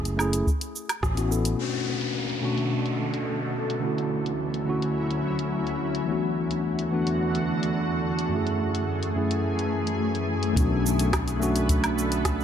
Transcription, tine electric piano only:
Already playing: A3 C#4 E4 G#4
0.17 A3 C#4 E4 G#4
1.15 B3 C#4 E4 F#4
1.28 B3 C#4 E4 A4
1.55 B2 A3 C#4
1.60 D4 F#4
2.41 B2 A3 C#4 D4 F#4
3.80 D3 A3 C#4
3.85 E4 F#4
4.66 D3 A3 C#4 E4 F#4
6.05 E3 A3 B3
6.10 D4 F#4
6.91 E3 A3 B3 D4 F#4
8.29 F#2 A3 C#4
8.34 E4 G#4
9.15 F#2 A3 C#4 E4 G#4
10.53 A3 C#4
10.58 D4 F#4
11.40 A3 C#4 D4 F#4

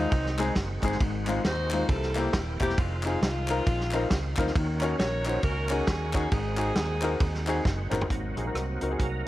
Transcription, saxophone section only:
Already playing: F#3 C4 D#4
1.46 D#4 F#4 C5
1.88 E4 A4
2.60 G4
2.78 G#3 C4 F4
3.22 G#3 C4 F4
4.98 F#4 A#4 C#5
5.43 C#4 F#4 A#4
5.70 C#4 G#4
6.14 F#4
6.32 C4 D#4 G#4

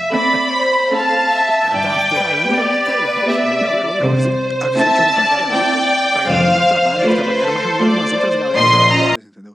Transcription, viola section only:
0.12 C4 A4
0.91 C4 A4
2.50 B3 G4
3.27 B3 G4
4.77 C4 E4
5.53 C4 E4
7.04 A3 F4
7.79 A3 F4
8.92 C#4 F4

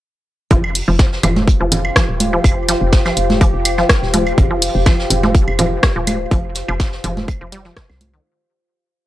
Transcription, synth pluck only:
0.51 F3
0.88 F3
1.23 F3
1.61 F3
1.96 F3
2.33 F3
2.69 F3
3.06 F3
3.41 F3
3.78 F3
4.14 F3
4.51 F3
4.86 F3
5.23 F3
5.59 F3
5.96 F3
6.31 F3
6.68 F3
7.04 F3
7.41 F3
7.52 G3
7.65 F3
7.76 C3
8.14 D#3

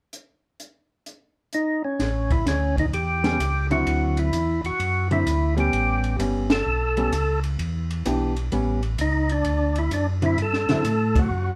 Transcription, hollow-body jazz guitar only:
3.24 G3 B3 C#4
3.70 D3 F#3 C4 E4
5.11 D3 F#3 C4 E4
5.57 G3 B3 C#4
6.19 G3 B3 C#4
6.97 G3 B3 C#4
8.06 E3 B3 D4 G4
8.52 G3 B3 C#4
10.22 D3 F#3 C4 E4
10.69 D3 F#3 C4 E4

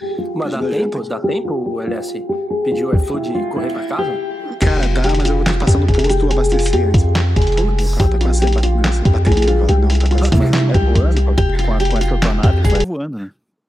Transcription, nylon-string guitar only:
Already playing: G4
0.18 F4
0.60 G#4
1.24 G4
1.45 F4
1.66 G4
1.87 F4
2.29 G4
2.50 G#4
2.71 F4
2.93 G4
3.14 E4
3.35 F4
3.56 E4
3.98 G4
4.62 G4
4.83 F4
5.04 G4
5.25 F4
5.67 G4
5.89 G#4
6.10 G4
6.31 G#4
6.52 F4
6.73 G4
6.94 F4
7.36 G#4
8.00 G4
8.21 F4
8.42 G4
8.63 F4
9.05 G4
9.26 G#4
9.48 F4
9.69 G4
9.90 E4
10.11 F4
10.32 E4
10.74 G4
11.38 G4
11.59 F4
11.80 G4
12.01 F4
12.44 G4
12.65 G#4

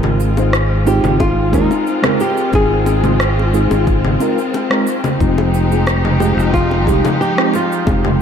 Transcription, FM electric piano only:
Already playing: G#3 C4 D#4 F4 A#4
0.37 G#3 C4 D#4 F4 C5
0.86 G#3 C4 D#4 F4 C5
1.52 G#3 C4 D#4 F4 A#4
2.02 G#3 C4 D#4 F4 A#4
2.52 G#3 C4 D#4 F4 A#4
3.03 G#3 C4 D#4 F4 C5
3.53 G#3 C4 D#4 F4 G#4
4.20 G#3 C4 D#4 F4 A#4
4.70 G#3 C4 D#4 F4 A#4
5.20 G#3 C4 D#4 F4 G4
5.71 G#3 C4 D#4 F4 G#4
6.20 G#3 C4 D#4 F4 G4
6.87 G#3 C4 D#4 F4 G4
7.37 G#3 C4 D#4 F4 G4
7.86 G#3 C4 D#4 F4 G4

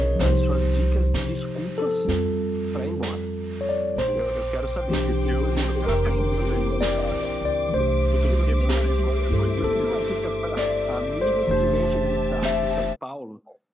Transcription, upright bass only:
Already playing: B1
0.19 C2
1.14 C3
2.08 F2
3.96 A#1
4.92 B1
5.86 F1
7.11 A#1
7.41 C#2
7.73 C2
9.31 G2
9.62 G1
11.48 F1

